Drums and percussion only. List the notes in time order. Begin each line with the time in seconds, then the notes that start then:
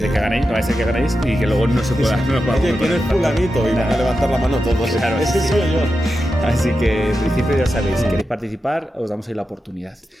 0.15 kick, floor tom
0.43 kick
0.56 floor tom
0.69 snare
0.83 floor tom
1.23 floor tom
1.77 snare
2.03 floor tom
2.30 floor tom
2.57 kick
2.70 floor tom
2.83 snare
2.97 floor tom
3.10 kick
3.37 kick, floor tom
3.91 snare
4.18 floor tom
4.44 kick, floor tom
4.71 kick
4.98 snare
5.12 floor tom
5.52 floor tom
6.05 snare
6.32 floor tom
6.59 floor tom
6.86 kick
7.12 snare
7.26 high tom
7.39 mid tom
7.52 floor tom
7.66 kick, floor tom, splash